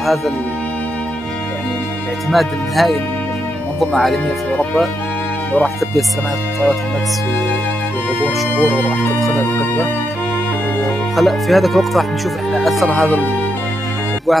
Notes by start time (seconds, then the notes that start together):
Already playing: D#4 A#4
0.07 D#2 G5
0.46 D#4 A#4
1.21 G2 D#4 A#4 F5
1.61 D#4 A#4
2.34 F5
2.38 G2 D#5
2.77 D#4 A#4
3.52 F2 D5
3.89 F4 G#4
4.63 G2 D#4 A#4 D#5
4.99 D#4 A#4 G#5
5.36 G5
5.72 G#2 F5
6.09 D#4 C5
6.82 G#2 G#5
7.20 D#4 C5
7.94 A#2 F4 A#4 C6
8.31 D4 D5
8.69 F4 A#4
9.05 D4 D5 A#5
9.43 F4 A#4
9.80 D4 D5
10.15 G#2 F4 A#4 F5
10.52 D4 G#4
10.89 F4 A#4
11.26 D4 G#4
11.63 F4 A#4
12.00 D4 G#4
12.38 G2 G4 A#4 G5
12.77 D#4 G4
13.15 G4 A#4
13.55 G#2 C4 F4 F5
13.97 D#4 G#4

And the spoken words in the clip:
هذا يعني الاعتماد النهائي من من منظمة عالمية في أوروبا إنه راح تبدأ استلامات طائرات الماكس في في غضون شهور وراح تدخلها الخدمه وخل... في هذاك الوقت راح نشوف إحنا أثر هذا رجوع